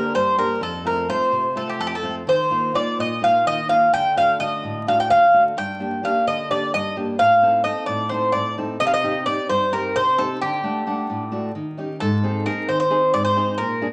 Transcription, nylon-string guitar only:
Already playing: D3 A#3 D4 G4
0.14 G2
0.37 A#3 D4 G4
0.61 F2
0.85 A3 C4 F4
1.08 A3 C4 F4
1.32 C3
1.56 A3 C4 F4
1.79 F2
2.03 A3 C4 F4
2.27 D#3
2.50 A#3 D#4 F4
2.74 A#3 D#4 F4
2.98 A#2
3.21 A#3 D#4 F4
3.46 D#3
3.68 A#3 D#4 F4
3.93 D3
4.16 A3 D4 F#4
4.39 D3 A3 F#4
4.64 A2
4.87 A3 D4 F#4
5.11 D3
5.33 A3 D4 F#4
5.57 G2
5.80 A#3 D4 G4
6.03 A#3 D4 G4
6.27 D3
6.50 A#3 D4 G4
6.73 G2
6.96 A#3 D4 G4
7.20 A2
7.42 C4 D#4 A4
7.65 C4 D#4 A4
7.88 A2
8.11 C4 D#4 A4
8.35 A2
8.58 C4 D#4 A4
8.81 C3
9.03 C4 D#4 G4
9.26 C4 D#4 G4
9.49 G2
9.72 C4 D#4 G4
9.96 C3
10.18 C4 D#4 G4
10.42 D3
10.63 A3 D4 F#5
10.86 A3 D4 F#5
11.10 A2
11.32 A3 D4 F#4
11.55 D#3
11.77 C#4 D#4 G4
12.01 G#2
12.23 C4 D#4 G#4
12.46 C4 D#4 G#4
12.69 D#3
12.90 C4 D#4 G#4
13.14 G#2
13.36 C4 D#4 G#4
13.59 A#2
13.81 A#3 D4 G#4

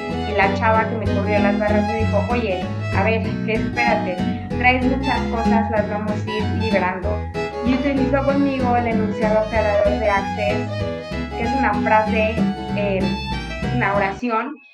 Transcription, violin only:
Already playing: E5
0.13 F#5
0.31 D5
1.07 D#5
1.26 G#5
1.40 F5
1.70 G#5
1.89 E5
2.50 F#5
2.63 C#5
2.81 E5
3.76 G#5
3.90 D#5
4.08 F#5
5.04 A5
5.17 F5
5.36 G#5
6.28 B5
6.42 F#5
6.60 A5
7.35 E5
7.54 C#5
7.67 D5
7.86 F#4
7.97 B4
8.17 D5
8.29 C#5
9.11 B4
9.23 C#5
9.42 D#5
9.55 E5
9.74 D5
9.87 F#5
10.06 G5
10.19 G#5
10.37 F#5
10.49 E5
10.69 D#5
10.81 D5
11.00 D#5
11.13 E5
11.32 F#5
11.45 G#5
11.77 G#5
12.08 G5
12.26 E5
12.38 F#5
13.02 A5
13.33 G5
13.50 E5
13.63 F#5

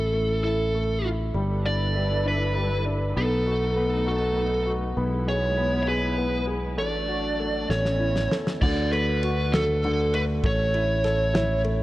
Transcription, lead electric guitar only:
Already playing: A4
0.44 A4
1.66 D5
2.28 B4
3.17 A4
4.08 A4
5.28 C#5
5.83 C#5
5.88 B4
6.79 D5
7.70 C#5
8.62 D5
8.92 B4
9.53 A4
10.15 B4
10.46 C#5

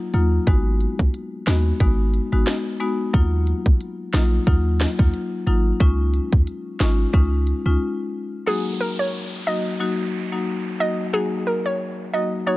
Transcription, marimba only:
0.13 F#3 A#3 D#4 F4
0.47 G#3 B3 D#4 F#4
1.47 G#3 B3 D#4 F#4
1.80 G#3 B3 D#4 F#4
2.32 G#3 B3 D#4 F#4
2.80 G#3 B3 D#4 F#4
3.13 F#3 A#3 D#4 F4
4.13 F#3 A#3 D#4 F4
4.47 F#3 A#3 D#4 F4
4.99 F#3 A#3 D#4 F4
5.47 F#3 A#3 D#4 F4
5.80 G#3 C#4 D#4 F4
6.80 G#3 C#4 D#4 F4
7.13 G#3 C#4 D#4 F4
7.66 G#3 C#4 D#4 F4
8.46 F#3 A#3 D#4 F#4
9.47 F#3 A#3 D#4 F#4
9.80 F#3 A#3 D#4 F#4
10.32 F#3 A#3 D#4 F#4
10.80 F#3 A#3 D#4 F#4
11.13 F#3 A#3 D#4 F#4
12.14 F#3 A#3 D#4 F#4
12.47 F#3 A#3 D#4 F#4

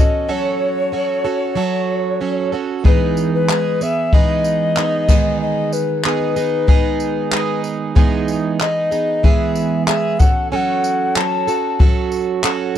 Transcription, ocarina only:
Already playing: D#5
0.31 C#5
2.86 B4
3.35 B4
3.82 E5
4.14 D#5
5.41 D#5
5.73 B4
6.06 B4
8.61 D#5
9.24 E5
9.87 E5
10.19 F#5
10.51 G#5
10.56 F#5
11.16 A5

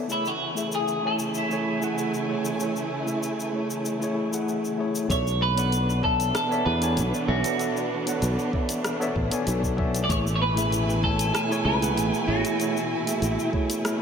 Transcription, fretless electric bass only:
5.10 B1
6.66 E2
6.97 B1
7.28 B1
8.22 B1
9.16 A1
9.47 B1
10.09 A1
11.65 C#2
11.97 A1
12.28 A1
13.22 A1

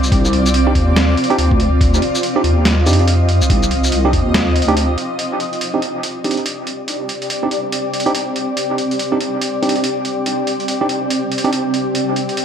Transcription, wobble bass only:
Already playing: C2
0.75 D#2
1.38 D2
2.44 D#2
2.86 F2
3.42 C2
4.13 D#2
4.55 D2

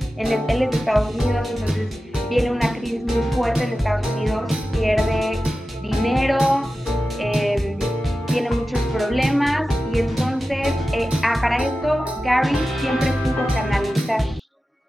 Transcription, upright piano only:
0.25 C4 D4 F#4 G#4
0.32 A4
1.18 D4 F4 G4 A4
1.25 A#4
2.13 D4 F4 G4 A#4
3.08 C4 F4 G4 A4
3.15 A#4
3.33 E4 C5
3.56 F4 D5
3.80 A4 F5
4.04 C4 E4 G4 A#4
4.50 C4 A4
4.74 A#3 G4
4.97 C4 E4 F4 A4
5.91 C4 E4 F4 G#4
5.97 A4
6.85 A#3 D4 F4 A4
7.81 A#3 D4 F4 A4
8.04 F5
8.27 A5
8.51 C6
8.74 C4 F4 G4 A#4
9.69 C4 E4 G4 A#4
10.64 C4 E4 F4 A4
11.58 C4 E4 F4 A4
11.82 F4 D5
12.05 G4 E5 A5
12.29 A4 F5
12.53 C4 E4 G4 C5
12.89 C4 E4 G4 C5
13.36 C4 D#4 G4 C5
13.42 E4

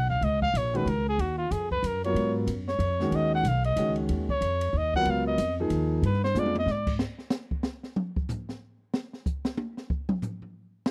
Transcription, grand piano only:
0.73 D#3 G#3 C#4 F#4
2.05 F#3 B3 F4 A#4
3.01 D#3 G#3 C#4 F#4
3.78 D#3 G#3 C#4 F#4
4.95 F#3 B3 F4 A#4
5.60 F3 A#3 D#4 G#4
6.35 G#3 B3 D4 F4

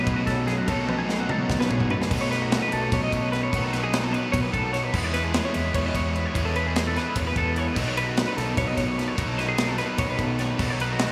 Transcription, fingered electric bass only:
0.07 B1
0.27 B1
0.68 B1
1.49 B1
1.71 B1
2.11 B1
2.73 B1
2.92 B1
3.13 B1
3.53 B1
4.34 B1
4.54 B1
4.93 E2
5.55 E2
5.75 E2
5.95 E2
6.35 E2
7.16 E2
7.37 E2
7.77 B1
8.38 B1
8.58 B1
8.78 B1
9.18 B1
9.99 B1
10.19 B1
10.60 B1

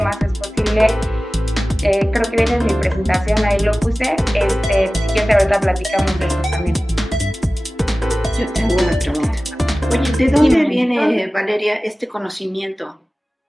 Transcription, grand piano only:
0.57 C4 G4 A4 B4
0.80 C4 G4 A4 B4
0.89 C4 G4 A4 B4
2.38 D4 E4 F4 D5
2.60 D4 E4 F4 C5
2.69 D4 E4 F4 C5
4.18 C4 G4 A4 B4
4.41 C4 G4 A4 B4
4.49 C4 G4 A4 B4
5.99 D4 E4 F4 D5
6.21 D4 E4 F4 C5
6.30 D4 E4 F4 C5
7.79 C4 G4 A4 B4
8.02 C4 G4 A4 B4
8.10 C4 G4 A4 B4
9.60 D4 E4 F4 D5
9.82 D4 E4 F4 C5
9.91 D4 E4 F4 C5

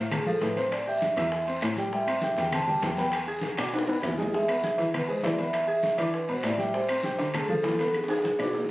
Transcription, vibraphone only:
0.12 G#4
0.27 A4
0.42 B4
0.58 C5
0.72 D5
0.88 E5
1.94 E5
2.40 G5
2.54 A5
2.85 G5
3.00 G5
3.15 G#5
3.61 G#5
4.35 E5
4.95 B4
5.09 C5
5.25 D5
5.39 E5
5.54 E5
6.13 B4
6.29 C5
6.44 D5
6.59 E5
6.73 C5
7.33 G#4
7.48 A4
7.63 A4
7.94 G#4

